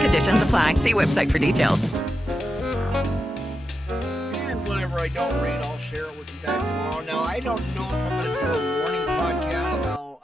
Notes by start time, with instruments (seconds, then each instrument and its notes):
0.00 alto saxophone D#4, tenor saxophone G#4
0.10 upright bass C2, grand piano F#3 A#3 C4 D#4, ride
0.31 alto saxophone D#4, tenor saxophone F#4
0.44 hi-hat pedal, high tom
0.55 upright bass F#2
0.63 upright bass D#2, grand piano F#3 A3 C4 D#4, high tom
0.76 upright bass F2, floor tom
0.99 floor tom
1.09 snare, hi-hat pedal
1.29 kick, crash
1.41 upright bass A#1, grand piano G#3 C4 C#4 D#4
1.75 hi-hat pedal, ride
1.93 upright bass G#1, grand piano G#3 C4 C#4 D#4, snare, ride
2.06 upright bass F1, ride
2.27 alto saxophone C#3, tenor saxophone F3, snare
2.38 upright bass F1, alto saxophone F3, tenor saxophone G#3, hi-hat pedal, ride
2.59 alto saxophone G#3, tenor saxophone C4, kick, ride
2.71 upright bass F#1, alto saxophone F#3, tenor saxophone A#3, ride
2.92 alto saxophone A#3, tenor saxophone C#4
3.03 grand piano G#3 A#3 C#4 E4, hi-hat pedal, ride
3.23 muted upright bass stroke
3.36 upright bass C#2, ride
3.69 hi-hat pedal, ride
3.88 alto saxophone F#3, tenor saxophone A#3, ride
4.01 upright bass F2, alto saxophone G#3, tenor saxophone C4, ride
4.32 grand piano G#3 C4 D#4 F4, hi-hat pedal, ride
4.53 kick
4.65 upright bass C2, ride
4.98 hi-hat pedal, ride
5.17 alto saxophone A#3, tenor saxophone C#4, muted upright bass stroke, ride
5.29 upright bass B1, grand piano A3 C#4 D4 F#4, alto saxophone B3, tenor saxophone D4, ride
5.63 hi-hat pedal, ride
5.83 ride
5.94 upright bass E2, ride
6.28 hi-hat pedal, ride
6.47 grand piano G#3 A#3 C4 F4, alto saxophone D4, tenor saxophone F#4, ride
6.59 upright bass F#2, alto saxophone F4, tenor saxophone G#4, ride
6.92 upright bass C#3, hi-hat pedal, ride
7.12 grand piano G#3 A#3 C4 F4, ride
7.24 upright bass C#2, ride
7.45 grand piano G#3 A#3 C4 F4
7.57 upright bass C2, hi-hat pedal, ride
7.68 snare
7.77 snare, ride
7.89 upright bass B1, alto saxophone B3, tenor saxophone D#4, ride
8.09 alto saxophone D#4, tenor saxophone F#4
8.22 alto saxophone F#4, tenor saxophone A4, hi-hat pedal, ride
8.32 upright bass D#2, alto saxophone A4, tenor saxophone C#5
8.41 upright bass F#2, grand piano A3 C#4 D#4 F#4, alto saxophone G#4
8.46 tenor saxophone B4
8.54 upright bass F#1, alto saxophone F#4, tenor saxophone A4, ride
8.86 hi-hat pedal, ride
9.05 upright bass B1, alto saxophone D#4, tenor saxophone F#4
9.18 upright bass C#2, grand piano G#3 C4 D#4 F4, alto saxophone C#4, tenor saxophone F4, ride
9.38 alto saxophone C4, tenor saxophone D#4
9.51 alto saxophone C#4, tenor saxophone F4, hi-hat pedal, ride
9.63 alto saxophone D#4, tenor saxophone F#4
9.72 grand piano G#3 C4 D#4 F4, alto saxophone A#3, tenor saxophone C#4
9.83 upright bass G#2, alto saxophone G#3, tenor saxophone C4, ride